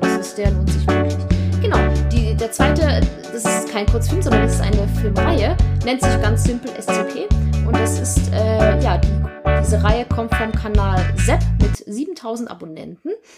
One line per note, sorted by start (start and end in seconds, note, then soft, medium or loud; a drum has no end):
0.02 0.15 F#3 medium
0.02 0.15 A3 loud
0.02 0.21 C#4 medium
0.02 0.15 C#4 medium
0.02 0.21 F#4 medium
0.02 0.15 F#4 loud
0.02 0.22 A4 medium
0.02 0.22 C#5 loud
0.02 closed hi-hat medium
0.24 closed hi-hat medium
0.45 0.88 D2 medium
0.45 kick loud
0.45 closed hi-hat medium
0.67 snare medium
0.67 closed hi-hat medium
0.88 1.27 F#2 medium
0.88 1.00 F#3 medium
0.88 1.00 A3 medium
0.88 1.07 D4 medium
0.88 1.01 D4 medium
0.88 1.07 F#4 medium
0.88 1.01 F#4 medium
0.88 1.07 A4 medium
0.88 1.08 D5 loud
0.88 closed hi-hat medium
1.10 closed hi-hat medium
1.31 1.69 F#2 medium
1.31 kick loud
1.31 snare loud
1.31 closed hi-hat loud
1.52 closed hi-hat medium
1.73 2.12 C#2 medium
1.73 1.86 F#3 medium
1.73 1.86 A3 medium
1.73 1.93 D4 medium
1.73 1.86 D4 loud
1.73 1.93 F#4 medium
1.73 1.87 F#4 medium
1.73 1.93 A4 medium
1.73 1.93 D5 loud
1.73 closed hi-hat medium
1.95 closed hi-hat medium
2.16 2.36 D2 loud
2.16 kick loud
2.16 closed hi-hat medium
2.39 closed hi-hat soft
2.59 2.79 D2 medium
2.59 2.72 F#3 medium
2.59 2.72 A3 medium
2.59 2.78 D4 medium
2.59 2.72 D4 medium
2.59 2.78 F#4 medium
2.59 2.72 F#4 medium
2.59 2.79 A4 medium
2.59 2.79 D5 loud
2.59 snare medium
2.59 closed hi-hat medium
2.81 3.00 E2 medium
2.81 2.90 A4 soft
2.81 2.89 D5 soft
2.81 closed hi-hat medium
3.02 kick loud
3.02 snare loud
3.02 closed hi-hat medium
3.24 3.33 A4 soft
3.24 3.32 D5 soft
3.24 closed hi-hat medium
3.45 3.57 F#3 medium
3.45 3.57 A3 loud
3.45 3.64 D4 medium
3.45 3.58 D4 medium
3.45 3.64 F#4 medium
3.45 3.58 F#4 loud
3.45 3.64 A4 medium
3.45 3.65 D5 medium
3.45 closed hi-hat medium
3.67 closed hi-hat medium
3.88 4.27 F#1 medium
3.88 kick loud
3.88 closed hi-hat loud
4.09 closed hi-hat medium
4.31 4.70 A1 medium
4.31 4.43 F#3 medium
4.31 4.43 A3 loud
4.31 4.50 C#4 medium
4.31 4.43 C#4 loud
4.31 4.50 F#4 medium
4.31 4.43 F#4 loud
4.31 4.51 A4 medium
4.31 4.51 C#5 loud
4.31 closed hi-hat medium
4.53 closed hi-hat medium
4.73 5.12 A1 medium
4.73 kick loud
4.73 snare loud
4.73 closed hi-hat loud
4.95 closed hi-hat medium
5.16 5.55 E1 medium
5.16 5.29 F#3 medium
5.16 5.29 A3 medium
5.16 5.36 C#4 medium
5.16 5.29 C#4 medium
5.16 5.36 F#4 medium
5.16 5.30 F#4 medium
5.16 5.36 A4 medium
5.16 5.36 C#5 medium
5.16 closed hi-hat medium
5.38 closed hi-hat medium
5.59 5.79 F#1 loud
5.59 kick loud
5.59 closed hi-hat medium
5.81 closed hi-hat soft
6.02 6.22 F#1 medium
6.02 6.14 F#3 medium
6.02 6.15 A3 medium
6.02 6.22 C#4 medium
6.02 6.15 C#4 medium
6.02 6.22 F#4 medium
6.02 6.15 F#4 medium
6.02 6.22 A4 medium
6.02 6.22 C#5 medium
6.02 closed hi-hat medium
6.23 6.44 G1 loud
6.23 6.33 A4 soft
6.23 6.33 C#5 soft
6.23 closed hi-hat soft
6.45 kick loud
6.45 snare loud
6.45 closed hi-hat loud
6.67 6.76 A4 soft
6.67 6.76 C#5 soft
6.67 closed hi-hat medium
6.87 7.00 F#3 medium
6.87 7.00 A3 medium
6.87 7.07 C#4 medium
6.87 7.00 C#4 loud
6.87 7.07 F#4 medium
6.87 7.01 F#4 medium
6.87 7.07 A4 medium
6.87 7.08 C#5 loud
6.87 closed hi-hat medium
7.10 closed hi-hat soft
7.31 7.74 D2 loud
7.31 kick loud
7.31 closed hi-hat medium
7.53 closed hi-hat medium
7.73 8.13 F#2 medium
7.73 7.86 F#3 medium
7.73 7.86 A3 medium
7.73 7.93 D4 medium
7.73 7.86 D4 loud
7.73 7.93 F#4 medium
7.73 7.86 F#4 loud
7.73 7.93 A4 medium
7.73 7.93 D5 loud
7.73 closed hi-hat medium
7.96 closed hi-hat medium
8.16 8.55 F#2 medium
8.16 kick loud
8.16 snare loud
8.16 closed hi-hat loud
8.38 closed hi-hat soft
8.59 8.99 C#2 medium
8.59 8.72 F#3 medium
8.59 8.72 A3 medium
8.59 8.79 D4 medium
8.59 8.72 D4 medium
8.59 8.79 F#4 medium
8.59 8.73 F#4 medium
8.59 8.79 A4 medium
8.59 8.79 D5 loud
8.59 closed hi-hat medium
8.81 closed hi-hat medium
9.03 9.22 D2 medium
9.03 kick loud
9.03 snare medium
9.25 muted clean electric guitar stroke soft
9.45 9.66 D2 medium
9.45 9.58 F#3 medium
9.45 9.58 A3 medium
9.45 9.64 D4 medium
9.45 9.58 D4 medium
9.45 9.65 F#4 medium
9.45 9.58 F#4 medium
9.45 9.65 A4 medium
9.45 9.65 D5 loud
9.67 9.87 E2 loud
9.67 9.76 A4 soft
9.67 9.76 D5 soft
9.89 kick loud
9.89 snare medium
10.10 10.19 A4 soft
10.10 10.19 D5 soft
10.10 mid tom medium
10.31 10.43 F#3 medium
10.31 10.44 A3 medium
10.31 10.50 D4 medium
10.31 10.44 D4 medium
10.31 10.51 F#4 medium
10.31 10.44 F#4 loud
10.31 10.51 A4 medium
10.31 10.51 D5 loud
10.31 floor tom loud
10.54 floor tom medium
10.75 11.13 F#1 medium
10.75 kick loud
10.75 closed hi-hat medium
10.97 snare medium
10.97 closed hi-hat medium
11.17 11.57 A1 medium
11.17 11.29 F#3 medium
11.17 11.30 A3 medium
11.17 11.36 C#4 medium
11.17 11.30 C#4 loud
11.17 11.37 F#4 medium
11.17 11.30 F#4 loud
11.17 11.37 A4 medium
11.17 11.37 C#5 loud
11.17 closed hi-hat medium
11.41 closed hi-hat medium
11.61 11.75 A1 medium
11.61 kick loud
11.61 snare loud
11.61 closed hi-hat loud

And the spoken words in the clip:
Das ist, der lohnt sich wirklich. Genau. Die, der zweite, das ist kein Kurzfilm, sondern das ist eine Filmreihe, nennt sich ganz simpel SCP. Und das ist, äh, ja, die, diese Reihe kommt vom Kanal Sepp mit 7000 Abonnenten.